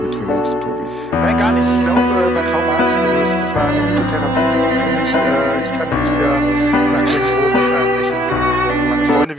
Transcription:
Already playing: grand piano B1 D4 F#4 A4, cello B3, analog synth pad D4 F#4 A4
0.28 grand piano D4 F#4 A4
1.10 grand piano E2, analog synth pad F#3 F#4 B4, cello B3
1.96 grand piano B3 F#4 B4
2.37 cello E4
2.79 grand piano B3 F#4 B4
3.56 grand piano A1, cello D4, analog synth pad E4
3.97 cello C4
4.35 grand piano C4 E4 B4
5.13 grand piano C4 E4 B4
5.92 grand piano B1, analog synth pad B3 G4 B4, cello D4
6.73 grand piano B3 G4 B4
7.12 cello G4
7.54 grand piano B3 G4 B4
8.12 cello E4
8.29 grand piano B1, cello F#4, analog synth pad F#4
8.69 cello D4
9.09 grand piano B3 F#4 A4

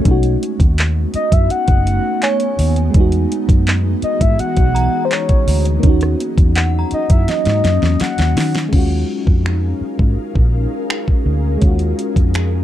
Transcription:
0.01 fm electric piano A3 C#4, ambient pad A3, closed hi-hat
0.05 fingered electric bass B1, ambient pad B3 D#4, fm electric piano D#4, kick
0.11 fm electric piano F#4
0.23 closed hi-hat
0.43 closed hi-hat
0.60 fingered electric bass D#2, kick, closed hi-hat
0.78 clap, closed hi-hat
1.14 soft synth lead D#5, muted fingered electric bass stroke, closed hi-hat
1.32 fingered electric bass F#2, soft synth lead E5, kick, closed hi-hat
1.50 soft synth lead F#5, muted fingered electric bass stroke, closed hi-hat
1.68 fingered electric bass F#1, kick, closed hi-hat
1.87 closed hi-hat
2.22 soft synth lead C#5, synth bell G#5, clap, closed hi-hat
2.40 closed hi-hat
2.59 fingered electric bass D#2, open hi-hat
2.76 closed hi-hat
2.90 fm electric piano G#3 B3, closed hi-hat
2.94 fingered electric bass E2, ambient pad E3 F#4 G#4, fm electric piano D#4, kick
3.00 fm electric piano F#4
3.12 closed hi-hat
3.32 closed hi-hat
3.49 fingered electric bass F#2, kick, closed hi-hat
3.67 clap, closed hi-hat
4.02 soft synth lead D#5, muted fingered electric bass stroke, closed hi-hat
4.21 fingered electric bass G#2, soft synth lead E5, kick, closed hi-hat
4.39 soft synth lead F#5, muted fingered electric bass stroke, closed hi-hat
4.57 fingered electric bass B1, kick, closed hi-hat
4.75 synth bell A#5, closed hi-hat
5.05 soft synth lead C5
5.11 soft synth lead C#5, clap, closed hi-hat
5.29 kick, closed hi-hat
5.47 fingered electric bass D2, open hi-hat
5.65 closed hi-hat
5.80 fingered electric bass D#2, ambient pad F#3, fm electric piano A#3 C#4, kick, closed hi-hat
5.84 ambient pad C#4, fm electric piano D#4
5.89 fm electric piano F#4
6.01 cross-stick, closed hi-hat
6.20 closed hi-hat
6.38 fingered electric bass E2, kick, closed hi-hat
6.55 synth bell F#5, clap, closed hi-hat
6.79 synth bell A#5
6.91 soft synth lead D#5, muted fingered electric bass stroke, closed hi-hat
7.10 fingered electric bass F#2, soft synth lead E5, kick, closed hi-hat
7.28 soft synth lead D#5, snare, closed hi-hat
7.45 fingered electric bass G#2, snare, closed hi-hat
7.64 fingered electric bass F#2, snare, closed hi-hat
7.82 fingered electric bass E2, snare
8.00 soft synth lead F#5, muted fingered electric bass stroke, snare, closed hi-hat
8.18 fingered electric bass D#2, snare, closed hi-hat
8.36 fingered electric bass D#3, snare, closed hi-hat, open hi-hat
8.55 snare, closed hi-hat
8.69 fm electric piano G#3 C#4, ambient pad D#4 G#4 F5, kick, crash
8.73 fingered electric bass D#2, ambient pad C#4 A#4, fm electric piano F4
8.78 fm electric piano F#4
9.27 fingered electric bass F2, kick
9.46 finger snap
9.81 muted fingered electric bass stroke
9.99 fingered electric bass G#2, kick
10.17 muted fingered electric bass stroke
10.35 fingered electric bass A#1, kick
10.90 finger snap
11.08 kick
11.26 fingered electric bass D2
11.57 fm electric piano G#3 C#4
11.62 fingered electric bass D#2, fm electric piano F4, kick, closed hi-hat
11.67 fm electric piano F#4
11.79 closed hi-hat
11.99 closed hi-hat
12.16 fingered electric bass F2, kick, closed hi-hat
12.34 finger snap, closed hi-hat

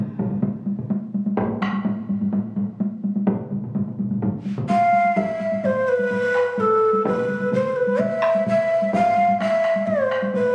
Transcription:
0.19 taiko, taiko mid, taiko high
0.30 taiko mid, taiko high
0.42 taiko mid, taiko high
0.66 taiko high
0.79 taiko mid
0.90 taiko high
1.14 taiko high
1.26 taiko high
1.37 taiko, taiko low-mid, taiko high
1.62 taiko rim, taiko high
1.73 taiko high
1.85 taiko low-mid, taiko high
2.09 taiko low-mid, taiko high
2.21 taiko low-mid, taiko high
2.33 taiko low-mid, taiko high
2.56 taiko low-mid, taiko high
2.80 taiko high
3.04 taiko high
3.16 taiko high
3.27 taiko, taiko low-mid, taiko mid, taiko high
3.39 taiko low-mid, taiko mid
3.51 taiko low-mid, taiko mid, taiko high
3.64 taiko low-mid, taiko mid
3.75 taiko low-mid, taiko mid, taiko high
3.88 taiko low-mid, taiko mid
3.99 taiko low-mid, taiko mid, taiko high
4.11 taiko low-mid, taiko mid, taiko high
4.22 taiko, taiko low-mid, taiko mid, taiko high
4.45 taiko high
4.58 taiko low-mid, taiko mid
4.69 shakuhachi F5, taiko low-mid, taiko mid, taiko high
4.92 taiko high
5.04 taiko high
5.16 shakuhachi E5, taiko, taiko low-mid, taiko high
5.29 taiko low-mid
5.40 taiko low-mid, taiko high
5.52 taiko low-mid, taiko high
5.64 shakuhachi C5, taiko low-mid, taiko high
5.89 shakuhachi B4
5.99 taiko high
6.11 taiko low-mid, taiko high
6.35 taiko rim
6.58 shakuhachi A4, taiko low-mid, taiko high
6.93 taiko high
7.05 shakuhachi B4, taiko, taiko mid, taiko high
7.18 taiko mid
7.28 taiko mid, taiko high
7.40 taiko mid, taiko high
7.52 shakuhachi C5, taiko mid, taiko high
7.76 shakuhachi B4
7.87 taiko high
7.99 shakuhachi E5, taiko mid, taiko high
8.23 taiko rim
8.35 taiko high
8.46 shakuhachi E5, taiko mid, taiko high
8.82 taiko high
8.93 shakuhachi F5, taiko, taiko low-mid, taiko high
9.06 taiko low-mid
9.17 taiko low-mid, taiko high
9.28 taiko low-mid, taiko high
9.40 shakuhachi E5, taiko rim, taiko high
9.64 taiko rim
9.76 taiko high
9.87 shakuhachi C5, taiko low-mid, taiko high
10.11 taiko rim
10.22 taiko high
10.34 shakuhachi B4, taiko low-mid, taiko high

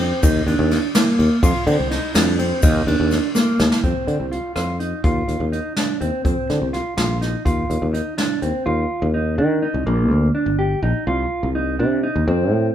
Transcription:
Already playing: fretless electric bass F2
0.00 clean electric guitar C4
0.23 fretless electric bass D#2, clean electric guitar D#4, kick, ride, shaker
0.47 fretless electric bass D#2, clean electric guitar D4, ride
0.59 fretless electric bass D#2
0.71 snare, ride
0.95 clean electric guitar A#3, snare, ride, shaker
1.19 fretless electric bass D#2, ride
1.43 fretless electric bass F2, clean electric guitar F4, kick, ride, shaker
1.67 fretless electric bass D3, clean electric guitar C4, ride
1.79 fretless electric bass C2
1.91 clean electric guitar D#4, snare, ride
2.15 fretless electric bass F2, clean electric guitar D4, snare, ride, shaker
2.39 clean electric guitar C4, ride
2.62 fretless electric bass D#2, clean electric guitar D#4, kick, ride, shaker
2.87 fretless electric bass D#2, clean electric guitar D4, ride
3.00 fretless electric bass D#2
3.11 snare, ride, shaker
3.35 clean electric guitar A#3, snare, shaker
3.60 fretless electric bass D#2, snare, shaker
3.72 snare
3.84 fretless electric bass F2, clean electric guitar C4, kick, closed hi-hat
4.07 fretless electric bass D3, closed hi-hat
4.20 fretless electric bass C2
4.32 clean electric guitar F4, closed hi-hat
4.56 fretless electric bass F2, clean electric guitar F4, cross-stick, closed hi-hat
4.80 clean electric guitar D#4, closed hi-hat
5.04 fretless electric bass D#2, clean electric guitar F4, kick, closed hi-hat
5.28 fretless electric bass D#2, closed hi-hat
5.40 fretless electric bass D#2
5.52 clean electric guitar D#4, closed hi-hat
5.76 clean electric guitar D4, snare, closed hi-hat
6.01 fretless electric bass D#2, clean electric guitar C4, closed hi-hat
6.25 fretless electric bass F2, clean electric guitar C4, kick, closed hi-hat
6.50 fretless electric bass D3, snare, closed hi-hat
6.62 fretless electric bass C2
6.73 clean electric guitar F4, snare, closed hi-hat
6.97 fretless electric bass A#1, clean electric guitar F4, snare, closed hi-hat
7.21 clean electric guitar D#4, snare, closed hi-hat
7.45 fretless electric bass D#2, clean electric guitar F4, kick, closed hi-hat
7.70 fretless electric bass D#2, closed hi-hat
7.82 fretless electric bass D#2
7.94 clean electric guitar D#4, closed hi-hat
8.18 clean electric guitar D4, snare, closed hi-hat
8.42 fretless electric bass D#2, clean electric guitar C4, closed hi-hat
8.66 fretless electric bass D#2, clean electric guitar F4
9.02 fretless electric bass D#2
9.14 clean electric guitar D#4
9.38 fretless electric bass D#3, clean electric guitar D4
9.62 clean electric guitar D#4
9.74 fretless electric bass C2
9.86 fretless electric bass A#1, clean electric guitar A#3
10.11 fretless electric bass D2
10.35 clean electric guitar D4
10.46 fretless electric bass G1
10.59 clean electric guitar G4
10.82 fretless electric bass A#1, clean electric guitar D#4
11.07 fretless electric bass C2, clean electric guitar F4
11.43 fretless electric bass C2
11.55 clean electric guitar D#4
11.79 fretless electric bass C3, clean electric guitar D4
12.03 clean electric guitar D#4
12.16 fretless electric bass D#2
12.28 fretless electric bass F2, clean electric guitar C4
12.51 fretless electric bass A2

